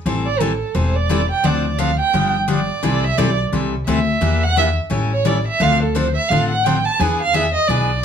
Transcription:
0.06 A1 E3 G3 C4 E4 A4
0.26 D5
0.40 E3 G3 C4 E4 A4
0.75 E1 E3 G3 C4 E4 A4 C5
0.96 D5
1.09 E3 G3 C4 E4 A4
1.31 G5
1.43 D2 D3 F3 C4 D4 A4 D5
1.78 D3 F3 C4 D4 A4 F5
1.99 G5
2.13 G1 D3 F3 B3 D4 G4
2.48 D3 F3 B3 D4 G4 D5
2.83 C2 C3 E3 G3 C4 E4 A4
3.04 E5
3.18 B1 C3 E3 G3 C4 E4 A4 D5
3.52 C2 C3 E3 G3 C4 E4 A4
3.87 D2 C3 E3 G3 C4 E4 A4 E5
4.21 E2 E3 A#3 D4 G4
4.43 F#5
4.56 E3 A#3 D4 G4 E5
4.90 A1 E3 G3 C#4 E4 A4
5.13 C#5
5.25 E3 G3 C#4 E4 A4 D5
5.48 E5
5.60 D2 D3 F3 C4 D4 A4 F5
5.83 A4
5.95 D3 F3 C4 D4 A4 C5
6.16 E5
6.29 A1 D3 F3 C4 D4 A4 F5
6.49 F#5
6.64 D3 F3 C4 D4 A4 G5
6.85 A5
7.00 E2 E3 B3 D4 G#4 G#5
7.21 F5
7.33 E3 B3 D4 G#4 E5
7.54 D#5
7.68 B1 E3 B3 D4 G#4 D5

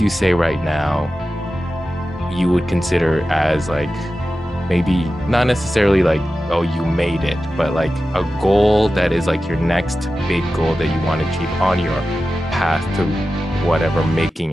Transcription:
Already playing: F1 F3 C4 E4 E5 A5 C6
0.20 F1 E4
0.53 F1 C4
0.86 F1 A3
1.19 A1 E4
1.53 F1 C4
1.86 F1 A3
2.19 F1 F3 B5
2.53 F1 C4
2.86 F1 E4
3.20 F1 C4
3.52 F1 A3
3.86 A1 E4
4.19 F1 C4
4.52 F1 A3
4.85 D2 D3 D5 A5
5.19 D2 D4
5.53 D2 E4
5.85 D2 D4
6.19 D2 F3
6.52 F2 E4
6.85 D2 D4
7.19 D2 C4
7.52 C2 C3 D4 B4
7.85 C2 D4
8.19 C2 E4
8.53 C2 D4
8.86 C2 G3
9.19 E2 E4
9.52 C2 D4
9.85 C2 B3
10.16 F1 F3 A3 F4 A4 G5 C6
10.23 C4 G4
10.51 F1 A3
10.85 F1 C4
11.19 F1 G4
11.51 F1 F3 A3 C4
11.56 G4
11.86 A1 C4
12.19 F1 A3
12.51 F1 C4 G4
12.57 A3
12.83 G1 G2 D3 G3 G4 B4 D5 B5
12.89 B3 D4 G4
13.18 G1 B3
13.52 G1 D4
13.85 G1 G4
14.17 G1 G3 B3
14.21 D4 G4

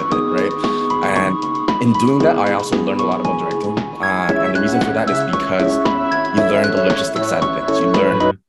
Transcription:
0.12 G#1 B3 D#4 G#4 D#6, kick, closed hi-hat
0.38 G#1, closed hi-hat
0.51 closed hi-hat
0.64 B3 D#4 G#4 C#6, kick, snare, closed hi-hat
0.90 G#1 B5, closed hi-hat
1.03 closed hi-hat
1.16 G#1 C#6, kick, closed hi-hat
1.42 F#1, closed hi-hat
1.55 closed hi-hat
1.68 G#1 B5, kick, snare, closed hi-hat
1.94 F#1 B5, closed hi-hat
2.08 closed hi-hat
2.20 E1 B3 E4 G#4, kick, closed hi-hat
2.47 E1, closed hi-hat
2.60 closed hi-hat
2.72 B3 E4 G#4, kick, snare, closed hi-hat
2.99 E1 C#6, closed hi-hat
3.12 closed hi-hat
3.25 E1 G#5, kick, closed hi-hat
3.51 F#1, closed hi-hat
3.64 closed hi-hat
3.77 kick, snare
4.03 G#6
4.29 C#2 C#4 E4 G#4 C#5 E5, kick, closed hi-hat
4.55 C#2 F#6, closed hi-hat
4.68 F#5, closed hi-hat
4.81 C#2, kick, snare, closed hi-hat
5.07 C#3 E5 E6, closed hi-hat
5.20 closed hi-hat
5.33 C#2 C#6, kick, closed hi-hat
5.59 C#2 C#4 E4 G#4 C#5 E5, closed hi-hat
5.72 closed hi-hat
5.85 E2 E5 B5, kick, snare, closed hi-hat
6.11 G#1 G#6, closed hi-hat
6.25 closed hi-hat
6.38 A1 C#4 E4 A4 C#5 E5, kick, closed hi-hat
6.64 A1 F#6, closed hi-hat
6.77 C#5, closed hi-hat
6.90 A1, kick, snare, closed hi-hat
7.16 A2 C#5 E6, closed hi-hat
7.29 closed hi-hat
7.42 A1 C#6, kick, closed hi-hat
7.68 A1 C#4 E4 A4 C#5, closed hi-hat
7.81 closed hi-hat
7.94 C#2 B4 B5, kick, snare, closed hi-hat
8.20 B1 D#4 F#4 B4 D#5 B5, closed hi-hat

